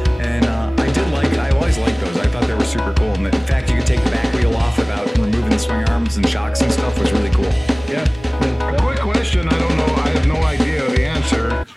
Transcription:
<<
  \new Staff \with { instrumentName = "Vibraphone" } { \time 4/4 \key cis \minor \tempo 4 = 165 r4. e'8 r8 e'4. | r1 | r1 | r4. b'8 r4 r16 b'16 r8 |
r4. dis''16 cis''16 cis''16 r16 b'4. | r1 | r1 | r4. b'8 r4 r16 b'16 fis'16 fis'16 | }
  \new Staff \with { instrumentName = "Ambient pad" } { \time 4/4 \key cis \minor << { b'1~ | b'1~ | b'1~ | b'1~ |
b'1~ | b'1~ | b'1 | r1 | } \\ { <cis' e' dis''>1~ | <cis' e' dis''>1~ | <cis' e' dis''>1 | <b dis' gis'>1~ |
<b dis' gis'>1~ | <b dis' gis'>1~ | <b dis' gis'>1 | r1 | } >> }
  \new Staff \with { instrumentName = "Tine electric piano" } { \time 4/4 \key cis \minor <cis' dis' e' b'>16 r4. r16 <cis' dis' e' b'>16 r16 <cis' dis' e' b'>16 r4 r16 | r2 r8. <cis' dis' e' b'>8. <cis' dis' e' b'>16 r16 | <cis' dis' e' b'>16 r4. r16 <cis' dis' e' b'>16 r8 <cis' dis' e' b'>16 r4 | r2 r8. <b dis' gis' b'>8. <b dis' gis' b'>16 r16 |
<b dis' gis' b'>16 r4. r16 <b dis' gis' b'>16 r16 <b dis' gis' b'>16 r4 r16 | r2 r8. <b dis' gis' b'>8. <b dis' gis' b'>16 r16 | <b dis' gis' b'>16 r2 r8 <b dis' gis' b'>16 r4 | r2 r8. <cis' dis' e' b'>8. <cis' dis' e' b'>16 r16 | }
  \new Staff \with { instrumentName = "Sub bass" } { \clef bass \time 4/4 \key cis \minor cis,2. e,8 cis,8 | cis,4. r4 cis,4.~ | cis,2~ cis,8. b,,4~ b,,16 | cis,4. r4 cis,4.~ |
cis,2. cis,8 cis,8 | cis,4. r4 cis,4.~ | cis,2.~ cis,16 b,,16 dis,8 | cis,4. r4 cis,4. | }
  \new DrumStaff \with { instrumentName = "Drums" } \drummode { \time 4/4 <bd cymr>8 cymr8 <cymr sn>16 sn8. <cymr sn>16 <cymr sn>16 <cymr sn>16 sn16 <cymr sn>16 <cymr sn>16 <cymr sn>16 sn16 | <bd cymr>16 sn16 <hho bd>8 <cymr sn>16 sn16 <cymr sn>16 sn16 <bd cymr>16 cymr16 <cymr sn>8 <cymr sn>8 cymr8 | <bd cymr>8 cymr8 <cymr sn>16 sn16 <bd cymr>16 cymr16 <bd cymr>16 sn16 <hho bd>16 <bd cymr>16 <cymr sn>16 <cymr sn>16 <cymr sn>16 <cymr sn>16 | <bd cymr>16 sn16 <hho bd>8 <cymr sn>16 sn16 <cymr sn>16 sn16 <bd cymr>16 cymr16 <cymr sn>8 <cymr sn>8 cymr8 |
<bd cymr>8 cymr8 <cymr sn>16 sn8. <cymr sn>16 <cymr sn>16 <cymr sn>16 sn16 <cymr sn>16 <cymr sn>16 <cymr sn>16 sn16 | <bd cymr>16 sn16 <hho bd>8 <cymr sn>16 sn16 <cymr sn>16 sn16 <bd cymr>16 cymr16 <cymr sn>8 <cymr sn>8 cymr8 | <bd cymr>8 cymr8 <cymr sn>16 sn16 <bd cymr>16 cymr16 <cymr sn>16 <cymr sn>16 <cymr sn>16 <cymr sn>16 <cymr sn>16 <cymr sn>16 <cymr sn>16 <cymr sn>16 | <bd cymr>16 sn16 <hho bd>8 <cymr sn>16 sn16 <cymr sn>16 sn16 <bd cymr>16 cymr16 <cymr sn>8 <cymr sn>8 cymr8 | }
>>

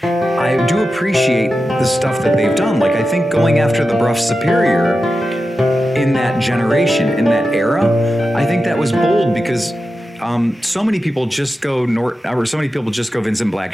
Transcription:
<<
  \new Staff \with { instrumentName = "Kora" } { \time 12/8 \key f \major \tempo 4. = 108 r8 g'8 d''4 c''4. r8 a'4. g'8~ | g'8 e'8 bes'4 a'4. r8 g''4. f''8~ | f''8 g'8 d''4 c''4. r8 a'4. g'8~ | g'8 e'8 bes'4 a'4. r8 g''4. f''8~ |
f''8 r1 r4. | }
  \new Staff \with { instrumentName = "Kora" } { \time 12/8 \key f \major f4 r8 f'4 r8 c4 r8 c'4 r8 | d4 r8 d'4 r8 bes,4 r8 bes4 r8 | f4 r8 f'4 r8 c4 r8 c'4 r8 | d4 r8 d'4 r8 bes,4 r8 bes4 r8 |
<f f' f''>1. | }
>>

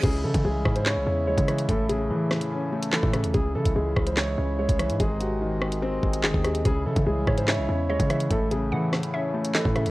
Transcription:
<<
  \new Staff \with { instrumentName = "Synth pluck" } { \time 4/4 \key cis \minor \tempo 4 = 145 r1 | r1 | r1 | r1 |
r4. cis''8 e''4 dis''8 e''8 | r4 fis''4 e''4 dis''8 e''8 | }
  \new Staff \with { instrumentName = "Grand piano" } { \time 4/4 \key cis \minor gis'8 a'8 gis'8. bis'16 cis''4 cis''4 | a'8 gis'2~ gis'8 a'4 | gis'8 a'8 gis'8. bis'16 cis''4 cis''4 | gis'8 fis'2~ fis'8 gis'8 gis'8 |
gis'8 a'8 gis'8. bis'16 cis''4 cis''4 | a'8 gis'2~ gis'8 a'4 | }
  \new Staff \with { instrumentName = "Harmonium" } { \clef bass \time 4/4 \key cis \minor << { <cis e e'>1~ | <cis e e'>1~ | <cis e e'>1 | <bis, dis dis'>1 |
<cis e e'>1~ | <cis e e'>1 | } \\ { gis1 | a1 | gis1~ | gis1~ |
gis1 | a1 | } >> }
  \new Staff \with { instrumentName = "Felt piano" } { \clef bass \time 4/4 \key cis \minor cis8 e8 gis4 cis''8 cis'8 gis8 e8 | a,8 cis8 e4 cis'8 a8 e8 cis8 | cis8 e8 gis4 cis''8 cis'8 gis8 e8 | gis,8 bis,8 dis4 bis8 gis8 dis8 bis,8 |
cis8 e8 gis4 cis''8 cis'8 gis8 e8 | a,8 cis8 e4 cis'8 a8 e8 cis8 | }
  \new Staff \with { instrumentName = "808-style bass" } { \clef bass \time 4/4 \key cis \minor cis,8 cis16 cis16 bis,,8 gis,8. bis,,16 e,8 dis,16 cis8. | a,,4 e8. r4. a,8 e,16 | cis,8 cis16 bis,,16 cis,8 cis,4 cis,8. bis,,8 gis,16 | gis,,2~ gis,,8 gis,,8 fis,,16 dis,8. |
cis,8 cis16 cis16 bis,,8 gis,8. bis,,16 e,8 dis,16 cis8. | a,,4 e8. r4. a,8 e,16 | }
  \new DrumStaff \with { instrumentName = "Drums" } \drummode { \time 4/4 <cymc hh bd>8. <hh bd>16 r8 <bd ss>16 hh16 <hc sn>4 r16 <hh bd>16 <hh ss>16 hh16 | <hh bd>8 hh8 r8 <ss sn>16 hh16 r8. hh16 <hc sn>16 bd16 <hh ss>16 hh16 | <hh bd>8. <hh bd>16 r8 <bd ss>16 hh16 <hc sn>4 r16 <hh bd>16 <hh ss>16 hh16 | <hh bd>8 hh8 r8 ss16 hh16 r8 bd16 hh16 <hc sn>16 bd16 <hh ss>16 hh16 |
<hh bd>8. <hh bd>16 r8 <bd ss>16 hh16 <hc sn>4 r16 <hh bd>16 <hh ss>16 hh16 | <hh bd>8 hh8 r8 <ss sn>16 hh16 r8. hh16 <hc sn>16 bd16 <hh ss>16 hh16 | }
>>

